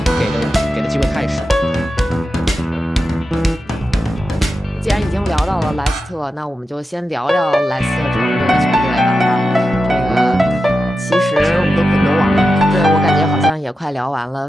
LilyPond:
<<
  \new Staff \with { instrumentName = "Upright piano" } { \time 4/4 \key e \minor \tempo 4 = 124 b'4 e''2 cis''4 | b'2.~ b'8 r8 | r1 | r2. cis''8 d''8~ |
d''4 r8 fis''8 a''8 g''8 fis''8. e''16~ | e''8 fis''8 fis''8 e''8 d''4 cis''8 d''8~ | d''4 r8 fis''8 a''8 g''8 fis''8. g''16 | }
  \new Staff \with { instrumentName = "Overdriven electric guitar" } { \clef bass \time 4/4 \key e \minor r1 | r1 | r1 | r1 |
<b, fis b d'>1~ | <b, fis b d'>2.~ <b, fis b d'>8 <g, d g b d'>8~ | <g, d g b d'>1 | }
  \new Staff \with { instrumentName = "Clean electric guitar" } { \clef bass \time 4/4 \key e \minor r8 b,4 g8 d'8 e8 g8 e8 | e,8 b,8 e8 g8 d'8 e8 g8 e8 | a,8 e8 e8 g8 d'8 e8 g8 e8 | r1 |
<b, fis a d' fis'>1~ | <b, fis a d' fis'>2.~ <b, fis a d' fis'>8 <g, d g b d' g'>8~ | <g, d g b d' g'>1 | }
  \new Staff \with { instrumentName = "Fingered electric bass" } { \clef bass \time 4/4 \key e \minor e,8 d,8 d,2 r16 e,8 r16 | r16 e,16 r16 e,16 r16 e,4. e8 r8 b,,16 | a,,8 g,,8 g,,2 r16 a,,8 r16 | r1 |
b,,8. b,8 fis,16 d,16 r16 b,,8 r4. | b,,8. b,8 fis,16 d,16 r16 b,,8 r4 g,,8~ | g,,8. g,8 d,16 b,,16 r16 g,,8 r4. | }
  \new DrumStaff \with { instrumentName = "Drums" } \drummode { \time 4/4 <cymc bd tomfh>16 toml8 tomfh16 <bd sn>4 <bd tomfh>16 tomfh8 tomfh16 bd8 <tomfh toml>8 | <bd tomfh>16 toml8 tomfh16 <bd sn>4 <bd tomfh>16 tomfh8 tomfh16 bd8 <tomfh toml>8 | <bd tomfh>16 toml8 tomfh16 <bd sn>4 <bd tomfh>16 tomfh8 tomfh16 bd8 <tomfh toml>8 | <cymc bd>4 r4 r4 r4 |
r4 r4 r4 r4 | r4 r4 r4 r4 | r4 r4 r4 r4 | }
>>